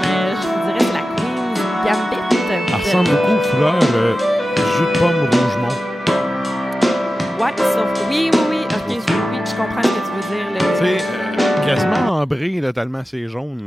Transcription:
Already playing: F#4
0.03 D2 D3 F#3 A3 D4 F#4 A4, kick, closed hi-hat
0.42 E4, closed hi-hat
0.79 F#3 D4 E4, snare, closed hi-hat
1.18 F#4, kick, closed hi-hat
1.37 closed hi-hat
1.55 F#3 D4 E4, closed hi-hat
1.93 closed hi-hat
2.30 F#3 D4 A4 B4, snare, closed hi-hat
2.68 kick, snare, closed hi-hat
2.87 closed hi-hat
3.06 D2 B2 D3 G3 D4 G4 B4, kick, closed hi-hat
3.44 closed hi-hat
3.65 C5
3.81 G3 D4 E4, snare, closed hi-hat
4.19 D5, closed hi-hat
4.40 B4
4.56 G3 D4 E4, kick, closed hi-hat
4.95 kick, closed hi-hat
5.32 G3 D4 B4, snare, closed hi-hat
5.70 closed hi-hat
6.07 C2 C3 G3 E4 C5, kick, closed hi-hat
6.45 closed hi-hat
6.82 G3 E4 C5, snare, closed hi-hat
7.20 kick, closed hi-hat
7.39 closed hi-hat
7.57 G3 E4 C5, closed hi-hat
7.95 closed hi-hat
8.32 G3 E4 C5, snare, closed hi-hat
8.70 kick, snare, closed hi-hat
8.89 closed hi-hat
9.07 A1 A2 G3 A3 D4 A4, kick, closed hi-hat
9.46 closed hi-hat
9.83 G3 D4 G4, snare, closed hi-hat
10.22 closed hi-hat
10.60 G3 D4 A4, kick, closed hi-hat
10.99 closed hi-hat
11.37 G3 D4 F#4, snare
11.57 high tom
11.76 F#3 F#4, mid tom
11.95 floor tom

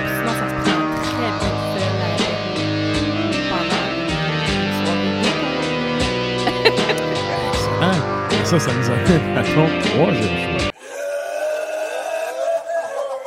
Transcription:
Already playing: C2 C3 D#3 C4 D#4 D5
0.27 closed hi-hat, maracas
0.64 D#2 D#3 D#4, snare, closed hi-hat, maracas
1.02 G#1 G#2 G#3, closed hi-hat, maracas
1.40 G#1 G#2 G#3, kick, closed hi-hat, maracas
1.78 G#1 G#2 G#3, closed hi-hat, maracas
2.17 G#1 G#2 G#3, snare, closed hi-hat, maracas
2.55 G#1 G#2 G#3, closed hi-hat
2.94 D4, kick, closed hi-hat, maracas
3.16 E4
3.32 C2 C3 C4 D4, closed hi-hat, maracas
3.53 E4
3.70 G4, snare, closed hi-hat, maracas
3.91 E4
4.08 D#2 D#3 D#4 G4, kick, closed hi-hat, maracas
4.29 A4
4.45 G1 G2 B2 F3 G3 B3 F4 G4 D5, kick, closed hi-hat, maracas
4.66 A4
4.85 B4, closed hi-hat, maracas
5.06 A4
5.23 D#2 D#3 D#4 B4, snare, closed hi-hat, maracas
5.58 A#4, closed hi-hat
5.63 B4, maracas
6.00 B1 B2 B3, kick, closed hi-hat, maracas
6.38 closed hi-hat, maracas
6.76 D#2 D#3 D#4, snare, closed hi-hat, maracas
7.15 G1 G2 G3, closed hi-hat, maracas
7.53 G#1 G#2 G#3, kick, closed hi-hat, maracas
7.91 G1 G2 G3, closed hi-hat, maracas
8.29 G#1 G#2 G#3 A#4, snare, closed hi-hat, maracas
8.67 G1 G2 G3 A#4, closed hi-hat, maracas
9.05 E4, kick, closed hi-hat, maracas
9.09 F4
9.44 F2 F3 F4, closed hi-hat, maracas
9.48 D4
9.66 snare
9.80 C#4 D4, closed hi-hat, maracas
9.84 snare
10.21 closed hi-hat, maracas
10.56 C#5, closed hi-hat, maracas
10.60 G1 G2 G3 D5, kick

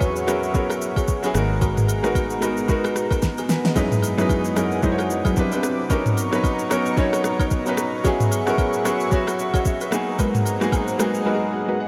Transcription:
Already playing: E2 F#3 B3 C#4 E4 G#4 B4 E5 F#5 C#6
0.00 kick, high agogo, shaker
0.16 shaker
0.26 F#3 B3 C#4 E4 F#4 G#4 A#4 C#5, cross-stick, high agogo, shaker
0.43 shaker
0.53 F#3 B3 C#4 E4 F#4 G#4 A#4 C#5, kick, shaker
0.70 cross-stick, high agogo, shaker
0.82 shaker
0.96 F#4 G#4 C#5, kick, high agogo, shaker
1.08 kick, shaker
1.23 F#3 B3 C#4 E4 G#4, high agogo, shaker
1.34 G#1 G#3 A#3 B3 D#4 F#4 A#4 A#5, cross-stick, shaker
1.41 B3
1.61 F#4 A#4 B4, kick, high agogo, shaker
1.77 mid tom, shaker
1.88 high agogo, shaker
2.03 G#3 B3 D#4 F#4 A#4 B4, cross-stick, shaker
2.15 kick, high agogo, shaker
2.30 shaker
2.41 G#3 B3 D#4 F#4 A#4 B4, cross-stick, high agogo, shaker
2.57 shaker
2.68 G#3 B3 D#4 F#4 A#4 B4, kick, shaker
2.84 cross-stick, high agogo, shaker
2.96 cross-stick, shaker
3.11 F#4 A#4 B4, kick, high agogo, shaker
3.22 kick, snare, shaker
3.38 G#4, high agogo, shaker
3.49 G#4 B4, snare, shaker
3.65 B4 D#5, snare, shaker
3.75 F#2 F#3 G#3 C#4 D#4 E4 F#4 G#4 B4 D#5 F#5 G#5 D#6, kick, high agogo, shaker
3.92 mid tom, shaker
4.02 high agogo, shaker
4.17 F#2 F#3 G#3 C#4 D#4 E4 G#4 B4 D#5, cross-stick, shaker
4.29 kick, high agogo, shaker
4.45 shaker
4.55 F#2 F#3 G#3 C#4 D#4 E4 G#4 A#4 B4 D#5, cross-stick, high agogo, shaker
4.71 shaker
4.82 F#2 F#3 G#3 C#4 D#4 E4 G#4 B4 C5 D#5, kick, shaker
4.92 C#5
4.98 cross-stick, high agogo, shaker
5.10 shaker
5.25 F#3 E4 G#4 B4 D#5, kick, high agogo, shaker
5.36 G3 C4 D4 E4 B4 B5 D6, kick, shaker
5.51 G3 C4 D4 E4 B4, high agogo, shaker
5.63 cross-stick, shaker
5.89 F#3 B3 C#4 D#4 A#4 C#5 D#5 A#5 C#6, kick, high agogo, shaker
6.06 mid tom, shaker
6.17 high agogo, shaker
6.31 F#3 B3 C#4 D#4 A#4 B4 C#5, cross-stick, shaker
6.44 kick, high agogo, shaker
6.59 shaker
6.69 F#3 B3 C#4 D#4 A#4 C#5, cross-stick, high agogo, shaker
6.86 shaker
6.96 F#3 B3 C#4 D#4 A#4 C#5, kick, shaker
7.13 cross-stick, high agogo, shaker
7.24 cross-stick, shaker
7.39 D#4 A#4 C#5, kick, high agogo, shaker
7.51 kick, shaker
7.65 F#3 B3 C#4 D#4 B4, high agogo, shaker
7.77 cross-stick, shaker
8.03 F#3 B3 C#4 E4 F#4 G#4 C#5 E5 F#5 C#6, kick, swell, high agogo, shaker
8.20 mid tom, shaker
8.32 high agogo, shaker
8.46 F#3 B3 C#4 E4 F#4 G#4 A#4 C#5, cross-stick, shaker
8.58 kick, high agogo, shaker
8.73 shaker
8.84 F#3 B3 C#4 E4 F#4 G#4 C#5, cross-stick, high agogo, shaker
9.00 shaker
9.10 F#3 B3 C#4 E4 F#4 G#4 C#5, kick, shaker
9.27 cross-stick, high agogo, shaker
9.39 shaker
9.54 F#4 G#4 C#5 D#5 F#5, kick, high agogo, shaker
9.65 C#5 E5, kick, shaker
9.81 G#4 B4, high agogo, shaker
9.91 F#3 A#3 B3 D#4 G#4 D#5 F#5 A#5, cross-stick, shaker
10.19 G#3 F#4 A#4 B4, kick, high agogo, shaker
10.35 mid tom, shaker
10.46 high agogo, shaker
10.60 F#3 G#3 A#3 B3 D#4 F#4 G#4 A#4 B4, cross-stick, shaker
10.72 kick, high agogo, low woodblock, shaker
10.88 shaker
10.98 F#3 G#3 A#3 B3 D#4 F#4 G#4 A#4 B4, cross-stick, high agogo, shaker
11.14 shaker
11.25 F#3 G#3 B3 D#4 F#4 A#4 B4
11.35 G#4
11.53 A#5
11.68 G#3 F#4 A#4 B4
11.80 F#5

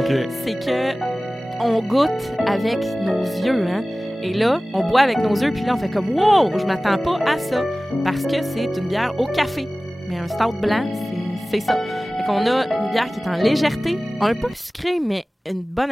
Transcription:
Already playing: B2 E3 F#3 B3 F#4 G#4 B4 C#5
0.00 E4
0.67 F#4 D#5
1.01 B4 F#5
2.04 A4 F#5
2.39 A2 E3 A3 C#4 A4 C#5 E5
2.73 E4 C#5
3.07 A4 D#5
3.42 E4 C#5
4.80 G#4 E5
5.14 F#2 C#3 E3 F#3 A3 F#4 A4 F#5
6.18 A4 F#5
6.52 F#4 D#5
6.87 E4 C#5
7.21 A4 E5
7.55 F#2 F#4 D5
7.90 F#2 C#3 F#3
8.24 E4 C#5
8.59 F#4 C#5
9.27 F#4 D5
10.30 G#4 E5
10.65 A2 E3 G#3 C#4 G#5
11.68 A4 F#5
12.37 A4 F#5
12.71 G#4 E5
13.40 B2 D#3 A3 B3 F#4 D#5

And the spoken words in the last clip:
C'est que on goûte avec nos yeux, hein. Et Mhm. là, on boit avec nos yeux, puis là, on fait comme wow, je m'attends pas à ça parce que c'est une bière au café. Mais un stout blanc, c'est ça. Fait qu'on a une bière qui est en légèreté, un peu sucrée, mais une bonne